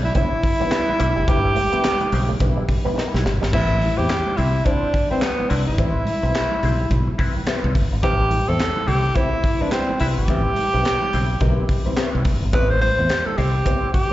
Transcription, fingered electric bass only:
1.00 B1
1.17 F#1
1.28 G1
1.74 muted fingered electric bass stroke
2.12 B1
2.41 B1
3.14 B1
3.26 G1
3.43 G#1
3.53 A1
3.99 E2
4.38 C2
5.51 C2
5.67 G#1
5.78 A1
6.23 B1
6.63 B1
6.91 B1
7.64 C2
7.76 G1
7.92 G#1
8.03 A1
8.49 E2
8.88 C2
10.01 C2
10.18 G#1
10.28 A1
10.74 B1
11.14 B1
11.41 B1
12.15 C2
12.25 G1
12.43 G#1
12.54 A1
12.99 E2
13.38 C2

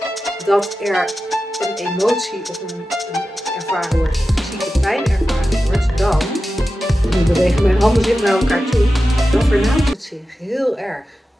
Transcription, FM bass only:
3.92 D1
4.29 D1
4.75 C2
5.06 D1
5.44 G1
5.75 G1
6.12 G1
6.58 F1
6.89 G1
7.27 A#1
7.58 A#1
7.95 A#1
8.41 F1
8.72 A#1
9.10 A1
9.41 A1
9.79 A1

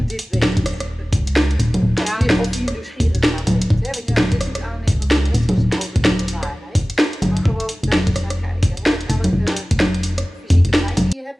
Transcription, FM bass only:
0.33 D#1
1.13 C#2
1.59 D#1
1.83 D#1
2.21 D#1
3.00 D#2
3.15 D#1
3.47 D#1
3.70 D#1
4.08 D#1
4.87 C#2
5.34 D#1
5.58 D#1
5.96 D#1
7.22 G1
7.46 F1
7.83 F1
8.63 D#1
9.10 F1
9.33 F1
9.71 F1
10.50 F2
10.65 F1
10.97 F1

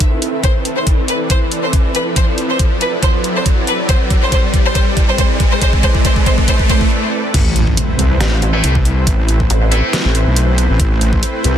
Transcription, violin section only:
0.43 C5
0.77 C5
1.08 B4
1.30 C5
1.63 C5
1.95 B4
2.16 C5
2.50 C5
2.81 B4
3.03 C5
3.36 C5
3.67 B4
3.89 C5
4.22 C5
4.32 C5
4.65 C5
4.75 C5
5.08 C5
5.18 C5
5.51 C5
5.61 C5
5.83 C5
6.05 C5
6.26 C5
6.48 C5
6.69 C5

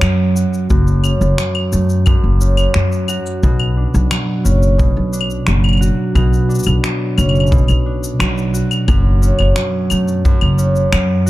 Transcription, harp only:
Already playing: F#2 A3 C#4 F#4
0.02 F#3
0.36 F#4
0.70 F#2 F#4
1.04 C#4
1.38 F#3
1.72 A3
2.06 F#2
2.41 C#4
2.74 F#3
3.09 F#4
3.43 B2 F#4
3.77 D4
4.11 F#3
4.44 C#4
4.78 B2
5.13 D4
5.46 F#3
5.81 F#4
6.15 B2 F#4
6.49 D4
6.83 F#3
7.17 C#4
7.51 B2
7.86 D4
8.20 F#3
8.54 F#4
8.88 F#2 F#4
9.22 C#4
9.57 F#3
9.91 A3
10.25 F#2
10.58 C#4
10.93 F#3
11.26 F#4

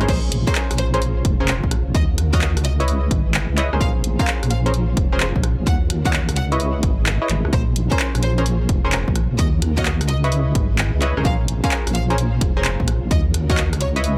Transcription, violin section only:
0.09 C5
0.47 C5
0.78 C5
1.94 D#5
2.33 D#5
2.64 D#5
3.81 F5
4.19 F5
4.50 F5
5.67 F#5
6.06 F#5
6.37 F#5
7.53 C5
7.91 C5
8.22 C5
9.39 D#5
9.77 D#5
10.08 D#5
11.25 F5
11.64 F5
11.95 F5
13.11 D#5
13.50 D#5
13.80 C#5

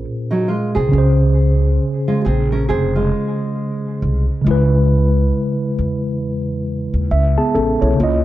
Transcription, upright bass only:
0.76 C2
0.93 C#2
2.26 A#1
2.70 F1
4.02 C2
4.46 C#2
5.79 E2
6.94 D#2
7.11 C#2
7.55 A1
7.82 B1
8.00 C#2

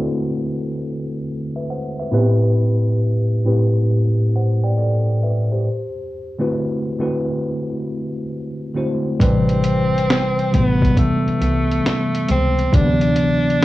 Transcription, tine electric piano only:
Already playing: D3 A3 C4 E4 F#4 A4 B4
1.56 B4 E5
1.70 C5 F#5
2.00 B4 E5
2.11 A2 B3 E4 G4 B4
2.18 C4
3.45 A2 C4 E4 G4 B4
4.36 C5 F#5
4.64 D5 G5
4.78 A4 D5
5.23 B4 E5
5.52 G4 C5
6.39 D3 A3 C4 E4 F#4 B4
6.99 D3 A3 C4 E4 F#4 B4
8.75 D3 A3 C4 E4 F#4 C5
9.19 C3 E3 G3 B4
10.51 C3 E3 G3 B3
10.81 C3 E3 G3 B3
12.72 C3 E3 F#3 A#3
12.82 B3

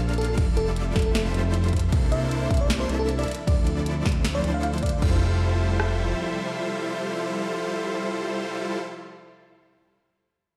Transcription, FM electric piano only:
0.18 A4
0.28 A4
0.57 A4
0.95 A4
1.06 A4
1.15 A4
2.12 E5
2.51 E5
2.61 D5
2.80 C5
2.99 A4
3.19 D5
3.47 D5
4.35 D5
4.54 F5
4.63 F5
4.83 D5

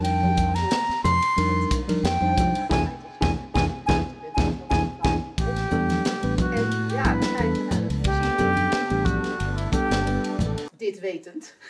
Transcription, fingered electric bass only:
Already playing: F2
0.89 muted fingered electric bass stroke
1.05 F2
1.38 F2
1.89 muted fingered electric bass stroke
2.03 F2
2.21 F2
2.38 F3
2.71 E2
3.23 E2
3.56 E2
3.89 E2
4.38 E2
4.72 E2
5.04 E2
5.38 A1
5.72 E2
6.24 A1
6.56 A2
7.40 E2
7.56 muted fingered electric bass stroke
7.72 A2
7.90 C#2
8.40 F#2
8.73 muted fingered electric bass stroke
8.91 A1
9.40 G1
9.91 G1
10.40 A1

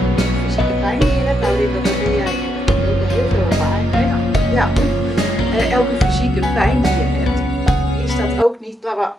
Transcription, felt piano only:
Already playing: B4
0.58 D#5
1.00 C#5
1.42 B4
2.69 C#5
3.52 D#5
3.94 F5
4.35 D#5
4.78 C#5
6.02 F#5
6.42 G#5
6.84 F#5
7.66 F#5

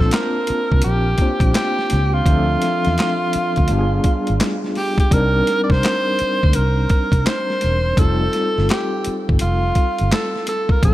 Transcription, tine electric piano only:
Already playing: A#3 C4 D4 F4 A5
1.20 A#3 C4 D4 F4 C5
2.26 F3 C4 D4 E5
2.30 A4
3.68 G3 B3 D4 F4
3.72 G4
3.79 G#4
5.11 G3 C4 D4 D#4
5.15 A#4
7.98 G3 C4 D#4 F4 A4
10.83 F3 A#3 C4 C#4
10.87 A4

